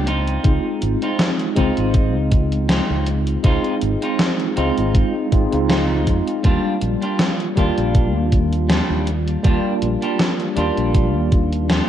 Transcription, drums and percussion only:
0.07 closed hi-hat medium
0.27 closed hi-hat medium
0.44 kick loud
0.44 closed hi-hat medium
0.82 closed hi-hat medium
1.02 closed hi-hat medium
1.19 snare loud
1.19 closed hi-hat medium
1.39 closed hi-hat soft
1.56 kick medium
1.56 closed hi-hat medium
1.77 closed hi-hat medium
1.94 kick loud
1.94 closed hi-hat medium
2.32 kick loud
2.32 closed hi-hat medium
2.52 closed hi-hat soft
2.69 snare loud
2.69 closed hi-hat medium
3.07 closed hi-hat medium
3.27 closed hi-hat medium
3.44 kick loud
3.44 closed hi-hat medium
3.64 closed hi-hat soft
3.81 closed hi-hat medium
4.02 closed hi-hat medium
4.19 snare loud
4.19 closed hi-hat medium
4.40 closed hi-hat soft
4.57 closed hi-hat medium
4.78 closed hi-hat soft
4.95 kick loud
4.95 closed hi-hat medium
5.32 kick loud
5.32 closed hi-hat medium
5.52 closed hi-hat soft
5.69 snare loud
5.69 closed hi-hat medium
6.07 kick medium
6.07 closed hi-hat medium
6.28 closed hi-hat soft
6.44 kick loud
6.44 closed hi-hat medium
6.82 closed hi-hat medium
7.03 closed hi-hat soft
7.19 snare loud
7.19 closed hi-hat medium
7.40 closed hi-hat soft
7.57 kick medium
7.57 closed hi-hat medium
7.78 closed hi-hat soft
7.95 kick loud
7.95 closed hi-hat medium
8.32 kick loud
8.32 closed hi-hat medium
8.53 closed hi-hat soft
8.69 snare loud
8.69 closed hi-hat medium
9.07 closed hi-hat medium
9.28 closed hi-hat soft
9.44 kick loud
9.44 closed hi-hat medium
9.82 closed hi-hat medium
10.02 closed hi-hat soft
10.19 snare loud
10.19 closed hi-hat medium
10.40 closed hi-hat soft
10.57 closed hi-hat medium
10.78 closed hi-hat soft
10.95 kick loud
10.95 closed hi-hat medium
11.32 kick loud
11.32 closed hi-hat medium
11.53 closed hi-hat soft
11.70 snare loud
11.70 closed hi-hat medium

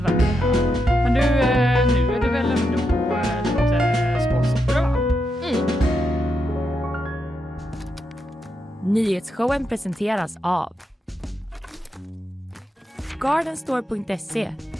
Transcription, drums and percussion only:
0.08 high tom medium
0.19 brush sweep soft
0.19 kick medium
0.19 crash medium
0.53 snare medium
0.53 hi-hat pedal medium
0.74 snare soft
0.87 brush sweep medium
0.87 kick soft
1.21 snare medium
1.21 hi-hat pedal medium
1.42 snare soft
1.55 brush sweep soft
1.55 kick soft
1.88 snare medium
1.88 hi-hat pedal medium
2.22 brush sweep medium
2.22 kick soft
2.56 snare medium
2.56 hi-hat pedal medium
2.77 snare soft
2.90 brush sweep soft
2.90 kick soft
3.23 snare medium
3.23 hi-hat pedal soft
3.44 snare medium
3.58 brush sweep soft
3.58 kick soft
3.93 snare medium
3.93 hi-hat pedal soft
4.30 brush sweep soft
4.30 kick soft
4.43 snare soft
4.55 snare soft
4.68 snare medium
4.68 hi-hat pedal soft
5.10 brush sweep soft
5.10 kick soft
5.52 snare soft
5.52 hi-hat pedal medium
5.68 snare medium
5.81 kick medium
5.81 crash medium

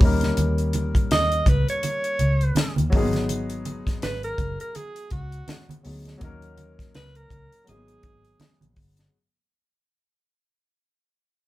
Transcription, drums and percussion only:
0.00 kick loud
0.00 open hi-hat medium
0.21 snare soft
0.21 closed hi-hat medium
0.21 high conga soft
0.37 closed hi-hat medium
0.37 muted conga soft
0.58 closed hi-hat soft
0.73 closed hi-hat medium
0.73 muted conga medium
0.95 kick medium
0.95 closed hi-hat medium
1.11 snare loud
1.11 closed hi-hat medium
1.11 high conga medium
1.32 closed hi-hat soft
1.46 kick loud
1.46 closed hi-hat medium
1.46 low conga medium
1.69 closed hi-hat medium
1.83 closed hi-hat loud
1.83 muted conga medium
2.04 closed hi-hat medium
2.19 closed hi-hat medium
2.19 low conga medium
2.41 closed hi-hat soft
2.55 snare loud
2.55 closed hi-hat loud
2.55 high conga medium
2.76 closed hi-hat medium
2.76 high conga medium
2.92 kick loud
2.92 open hi-hat medium
3.13 snare soft
3.13 closed hi-hat medium
3.13 high conga soft
3.29 closed hi-hat medium
3.29 muted conga soft
3.50 closed hi-hat soft
3.65 closed hi-hat medium
3.65 muted conga medium
3.87 kick medium
3.87 snare soft
3.87 closed hi-hat medium
4.02 snare loud
4.02 closed hi-hat medium
4.02 high conga medium
4.23 closed hi-hat soft
4.38 kick loud
4.38 closed hi-hat medium
4.38 low conga medium
4.60 closed hi-hat medium
4.75 closed hi-hat medium
4.75 muted conga soft
4.96 closed hi-hat medium
5.10 kick medium
5.10 closed hi-hat medium
5.10 muted conga soft
5.32 closed hi-hat soft
5.48 snare loud
5.48 closed hi-hat loud
5.48 high conga medium
5.69 closed hi-hat medium
5.69 high conga medium
5.85 open hi-hat medium
6.05 snare soft
6.05 closed hi-hat medium
6.05 high conga soft
6.21 kick loud
6.21 closed hi-hat medium
6.21 muted conga soft
6.42 closed hi-hat soft
6.58 closed hi-hat medium
6.58 muted conga medium
6.79 kick medium
6.79 snare soft
6.79 closed hi-hat medium
6.95 snare loud
6.95 closed hi-hat medium
6.95 high conga medium
7.15 closed hi-hat soft
7.30 kick loud
7.30 closed hi-hat medium
7.30 low conga medium
7.52 closed hi-hat medium
7.67 closed hi-hat loud
7.67 muted conga medium
7.88 closed hi-hat soft
8.03 kick medium
8.03 closed hi-hat medium
8.03 muted conga soft
8.03 low conga medium
8.25 closed hi-hat soft
8.40 snare loud
8.40 closed hi-hat medium
8.40 high conga medium
8.61 closed hi-hat medium
8.61 high conga medium
8.76 kick medium
8.76 open hi-hat medium
8.97 snare soft
8.97 closed hi-hat medium

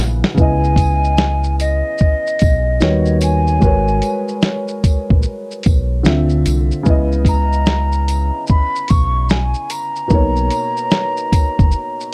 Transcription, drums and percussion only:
0.24 snare medium
0.38 kick loud
0.38 shaker medium
0.64 shaker soft
0.76 kick medium
0.76 closed hi-hat medium
0.76 tambourine soft
0.76 shaker soft
1.04 shaker soft
1.17 snare loud
1.17 shaker medium
1.44 shaker soft
1.60 closed hi-hat medium
1.60 tambourine medium
1.60 shaker soft
1.98 kick medium
1.98 shaker medium
2.27 shaker soft
2.39 kick medium
2.39 closed hi-hat medium
2.39 tambourine soft
2.39 shaker soft
2.81 snare loud
2.81 shaker medium
3.05 shaker soft
3.21 closed hi-hat medium
3.21 tambourine medium
3.21 shaker medium
3.47 shaker soft
3.62 kick loud
3.62 shaker medium
3.88 shaker soft
4.02 closed hi-hat medium
4.02 tambourine soft
4.02 shaker soft
4.28 shaker soft
4.42 snare loud
4.42 shaker medium
4.68 shaker soft
4.84 kick medium
4.84 closed hi-hat medium
4.84 tambourine medium
4.84 shaker soft
5.10 kick medium
5.23 shaker medium
5.51 shaker soft
5.63 kick loud
5.63 closed hi-hat medium
5.63 tambourine soft
5.63 shaker soft
6.05 snare loud
6.05 shaker medium
6.29 shaker soft
6.46 closed hi-hat medium
6.46 tambourine medium
6.46 shaker medium
6.71 shaker soft
6.86 kick loud
6.86 shaker medium
7.12 shaker soft
7.25 kick medium
7.25 closed hi-hat medium
7.25 tambourine soft
7.25 shaker soft
7.53 shaker soft
7.66 snare loud
7.66 shaker medium
7.92 shaker soft
8.08 closed hi-hat medium
8.08 tambourine medium
8.08 shaker soft
8.47 kick medium
8.47 shaker medium
8.76 shaker soft
8.88 kick loud
8.88 closed hi-hat medium
8.88 tambourine soft
8.88 shaker soft
9.29 snare loud
9.29 shaker medium
9.54 shaker soft
9.70 closed hi-hat medium
9.70 tambourine medium
9.70 shaker soft
9.96 shaker soft
10.10 kick loud
10.10 shaker medium
10.36 shaker soft
10.50 closed hi-hat medium
10.50 tambourine soft
10.50 shaker soft
10.77 shaker soft
10.91 snare loud
10.91 shaker medium
11.17 shaker soft
11.32 kick medium
11.32 closed hi-hat medium
11.32 tambourine medium
11.32 shaker soft
11.59 kick medium
11.59 shaker soft
11.71 shaker medium
12.01 shaker soft

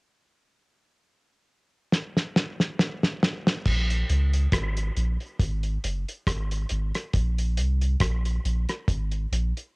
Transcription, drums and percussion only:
1.92 snare medium
2.17 snare medium
2.36 snare medium
2.60 snare medium
2.79 snare medium
3.03 snare medium
3.23 snare loud
3.47 snare medium
3.65 kick loud
3.65 crash medium
3.90 closed hi-hat medium
4.09 closed hi-hat medium
4.33 closed hi-hat medium
4.52 kick loud
4.52 cross-stick loud
4.52 closed hi-hat loud
4.77 closed hi-hat medium
4.97 closed hi-hat medium
5.21 closed hi-hat medium
5.40 kick loud
5.40 closed hi-hat medium
5.63 closed hi-hat soft
5.84 closed hi-hat medium
6.09 closed hi-hat soft
6.27 kick loud
6.27 cross-stick loud
6.27 closed hi-hat medium
6.51 closed hi-hat medium
6.69 closed hi-hat medium
6.95 cross-stick medium
6.95 closed hi-hat medium
7.13 kick medium
7.13 closed hi-hat medium
7.38 closed hi-hat medium
7.57 closed hi-hat medium
7.81 closed hi-hat medium
8.00 kick loud
8.00 cross-stick loud
8.00 closed hi-hat loud
8.25 closed hi-hat medium
8.45 closed hi-hat medium
8.69 cross-stick medium
8.69 closed hi-hat medium
8.88 kick loud
8.88 closed hi-hat medium
9.12 closed hi-hat medium
9.33 closed hi-hat medium
9.57 closed hi-hat soft

